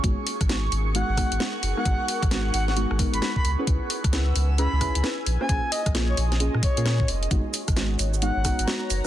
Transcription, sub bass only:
X:1
M:4/4
L:1/16
Q:"Swing 16ths" 1/4=132
K:G#m
V:1 name="Sub bass" clef=bass
G,,, z2 G,,,3 G,,,3 G,,,2 G,,, z2 F,,, z | G,,, z2 G,,,3 G,,,3 G,,,2 G,,, z2 C,, z | C,, z2 C,,3 C,,3 C,,2 C,, z2 A,,, z | A,,, z2 A,,,3 A,,,3 A,, z A,,3 ^E,,,2 |
G,,, z2 G,,,3 G,,,3 G,,,2 G,,, z2 F,,, z |]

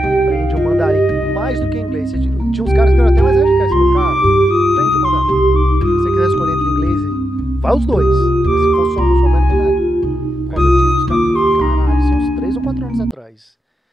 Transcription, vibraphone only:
X:1
M:5/4
L:1/8
Q:1/4=114
K:Cm
V:1 name="Vibraphone"
G E F G E E2 C2 B, | G F G2 F E G F E2 | G E F G E D2 C2 B, | G F G2 F E G F E2 |
F E F G E D2 C2 B, |]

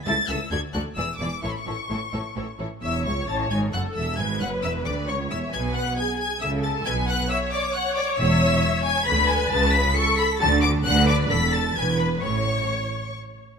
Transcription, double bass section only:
X:1
M:3/4
L:1/8
Q:1/4=133
K:A
V:1 name="Double bass section" clef=bass
C,, C,, D,, D,, E,,, E,,, | A,,, A,,, A,,, A,,, A,,, A,,, | E,,, C,, A,,, G,,, F,,, E,,, | G,,, F,,, E,,, D,, C,, E,,, |
B,,,2 z2 C,,2 | B,,,2 z4 | E,,,2 z2 D,,2 | C,,2 z2 D,,2 |
D,,2 E,,,2 E,,,2 | A,,,2 z4 |]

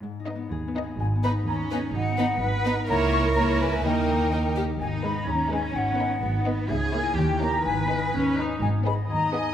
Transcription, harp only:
X:1
M:2/4
L:1/8
Q:1/4=126
K:G#m
V:1 name="Harp"
(3G,, D B, (3G B, G | (3G,, B, D (3G B G | (3G,, B, D (3B D B | (3C, C E (3A c A |
(3D, D A (3D d A | (3G,, B, D (3G B G | (3G,, B, D (3B D B | (3C, C [EA] (3D, C [DA] |
(3G,, B, D (3G B G | (3G,, B, D (3G B G |]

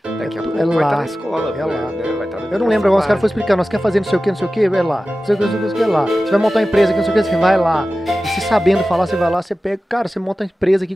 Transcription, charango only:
X:1
M:2/4
L:1/16
Q:1/4=90
K:Am
V:1 name="Charango"
[EAcea]2 [EAea] [EAa] [EAcea]2 [EAea] [EAa] | [EAcea]2 [EAea] [EAa] [EAcea]2 [EAea] [EAa] | [Acf]2 [Acf] [cf] [Acf]2 [Acf] [cf] | [Acf]2 [Acf] [cf] [Acf]2 [Acf] [cf] |
[EAcea]2 [EAea] [EAa] [EAcea]2 [EAea] [EAa] | [EAcea]2 [EAea] [EAa] [EAcea]2 [EAea] [EAa] | [Acf]2 [Acf] [cf] [Acf]2 [Acf] [cf] |]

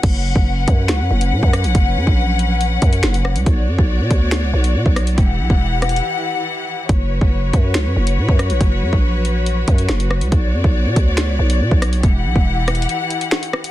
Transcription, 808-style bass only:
X:1
M:4/4
L:1/16
Q:1/4=140
K:F#phr
V:1 name="808-style bass" clef=bass
F,,,3 F,,,3 F,,2 C,, F,, F,,,2 ^A,, F,,2 ^A,,, | F,,,2 F,, ^A,,,6- A,,, F,,2 F,,,3 C,, | B,,,2 F,, B,,,2 B,, D,,3 C,, B,,,2 B,, B,,,3 | E,,,2 B,,, E,,,4- E,,, z8 |
F,,,3 F,,,3 F,,2 C,, F,, F,,,2 ^A,, F,,2 ^A,,, | F,,,2 F,, ^A,,,6- A,,, F,,2 F,,,3 C,, | B,,,2 F,, B,,,2 B,, D,,3 C,, B,,,2 B,, B,,,3 | E,,,2 B,,, E,,,4- E,,, z8 |]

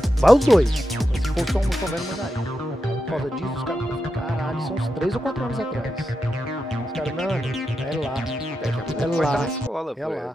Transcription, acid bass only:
X:1
M:4/4
L:1/16
Q:"Swing 16ths" 1/4=124
K:Cm
V:1 name="Acid bass" clef=bass
C, E, B,, B,, C, E, C, B,, C, E, E, C, C B,, E E, | C, E, B,, B,, C, E, C, B,, C, E, C, C C, C, C B,, | C, E, B,, B,, C, E, C, B,, C, E, C, C C, C, C B,, | C, E, B,, B,, C, E, C, B,, C, E, C, C C, C, C B,, |
C, E, B,, B,, C, E, C, B,, C, E, C, C C, C, C B,, |]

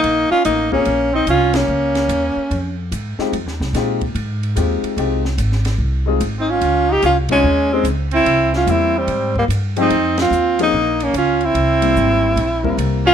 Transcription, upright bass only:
X:1
M:4/4
L:1/8
Q:"Swing" 1/4=146
K:Fm
V:1 name="Upright bass" clef=bass
B,,, z =A,,,2 B,,,2 C,,2 | D,,2 E,, z F,,2 A,, z | (3F,, E,, C,, B,,2 A,,2 E,, z | C,,2 A,,,2 C,,2 A,,,2 |
D,,2 C,,2 E,,2 D,,2 | C,,2 =E,,2 A,,2 G,,2 | F,,2 E,,2 B,,,2 D,,2 | C,,2 A,,,2 B,,,2 C,,2 |]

